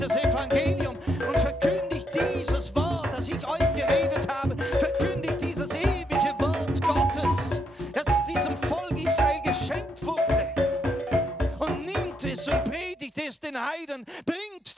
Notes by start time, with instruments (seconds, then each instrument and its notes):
0.10 balafon E5, djembe slap, shekere
0.23 balafon E5, bombo rim, bombo low, cowbell, high conga, djembe bass, shekere
0.38 djembe slap
0.50 balafon C#5, djembe tone, high conga
0.66 djembe bass, low conga
0.79 bombo rim, cowbell, djembe tone, high conga, djembe bass, shekere
0.95 djembe slap, high conga
1.07 djembe tone, high conga, djembe bass
1.20 balafon B4, cowbell, djembe slap
1.34 balafon E5, bombo rim, bombo low, djembe slap, djembe tone, djembe bass, low conga, shekere
1.51 bombo rim, shekere
1.62 balafon C#5, cowbell, djembe tone, high conga
1.78 djembe slap
1.91 bombo rim, djembe bass, shekere
2.06 cowbell, djembe slap
2.13 balafon C#5
2.18 balafon B4, djembe slap, djembe tone, high conga
2.34 djembe slap, djembe tone, shekere
2.48 bombo rim, bombo low, cowbell, djembe slap, djembe bass, shekere
2.64 shekere
2.76 djembe slap, djembe tone, high conga, djembe bass, shekere
2.90 djembe slap, djembe tone, low conga
3.04 bombo rim, cowbell, djembe slap, djembe bass, shekere
3.18 djembe tone, djembe bass, shekere
3.31 djembe slap, high conga
3.47 bombo rim, cowbell, djembe slap, high conga, shekere
3.60 balafon E5, bombo rim, bombo low, djembe slap, high conga, djembe bass, low conga, shekere
3.74 djembe tone, high conga
3.82 balafon E5
3.88 balafon C#5, cowbell, djembe slap, djembe tone, high conga
4.02 djembe slap, djembe tone, high conga, shekere
4.16 bombo rim, djembe slap, djembe bass, shekere
4.31 cowbell
4.44 djembe tone, high conga, djembe bass, low conga
4.59 balafon B4, djembe slap, djembe tone, shekere
4.72 balafon C#5, bombo rim, bombo low, cowbell, high conga, djembe bass, shekere
4.87 djembe slap
4.94 balafon C#5
5.00 balafon B4, djembe slap, djembe tone, high conga
5.15 djembe slap, low conga
5.28 bombo rim, cowbell, djembe slap, high conga, djembe bass, shekere
5.42 djembe slap, djembe tone, high conga
5.57 djembe tone, high conga
5.70 cowbell, djembe slap
5.84 balafon F#5, bombo rim, bombo low, djembe slap, djembe tone, high conga, djembe bass, low conga, shekere
5.99 high conga
6.12 balafon G#5, cowbell, djembe slap, djembe tone, high conga
6.27 djembe slap, high conga, shekere
6.39 bombo rim, djembe tone, djembe bass, shekere
6.47 djembe bass
6.54 cowbell, djembe slap
6.60 djembe tone
6.68 djembe tone, high conga, low conga
6.75 djembe bass
6.82 balafon B5, djembe slap, shekere
6.89 djembe tone
6.95 balafon G#5, bombo rim, bombo low, cowbell, djembe tone, high conga, djembe bass, shekere
7.02 djembe bass
7.09 djembe slap
7.17 djembe tone
7.23 balafon B5, djembe slap, djembe tone, high conga
7.31 djembe bass
7.38 djembe slap, low conga
7.45 djembe tone
7.51 bombo rim, cowbell, high conga, djembe bass, shekere
7.66 djembe slap, high conga
7.79 djembe tone, high conga
7.94 cowbell
8.07 balafon G#5, bombo rim, bombo low, djembe slap, high conga, low conga, djembe bass, shekere
8.23 high conga
8.35 balafon F#5, cowbell, djembe tone, high conga
8.49 djembe slap, djembe tone, high conga, shekere
8.62 bombo rim, djembe slap, djembe bass, shekere
8.78 cowbell
8.91 djembe tone, high conga, low conga
9.05 balafon E5, djembe slap, djembe tone, shekere
9.18 balafon G#5, bombo rim, bombo low, cowbell, djembe slap, high conga, djembe bass, shekere
9.33 djembe slap
9.46 balafon F#5, djembe slap, high conga, djembe tone
9.61 djembe slap, djembe tone, low conga
9.74 bombo rim, cowbell, high conga, djembe bass, shekere
9.89 djembe slap, high conga
10.02 djembe tone, high conga
10.17 balafon E5, cowbell
10.29 balafon E5, bombo rim, bombo low, djembe slap, djembe tone, high conga, djembe bass, low conga, shekere
10.44 bombo rim, shekere
10.56 balafon C#5, cowbell, djembe slap, djembe tone, high conga
10.72 bombo rim, djembe slap, high conga, shekere
10.84 balafon B4, bombo rim, djembe tone, djembe bass, shekere
11.00 cowbell
11.07 balafon F#5
11.11 balafon E5, djembe tone, high conga, low conga
11.13 djembe tone
11.27 djembe slap, high conga, shekere
11.40 bombo rim, bombo low, cowbell, djembe slap, djembe tone, high conga, djembe bass, shekere
11.56 high conga, shekere
11.67 djembe slap, djembe tone, high conga
11.83 bombo rim, djembe slap, shekere
11.95 bombo rim, cowbell, djembe slap, djembe bass, shekere
12.11 djembe slap, shekere
12.24 bombo rim, djembe tone, high conga, shekere
12.38 cowbell, high conga
12.51 balafon E5, bombo low, cowbell, djembe slap, djembe bass, low conga, shekere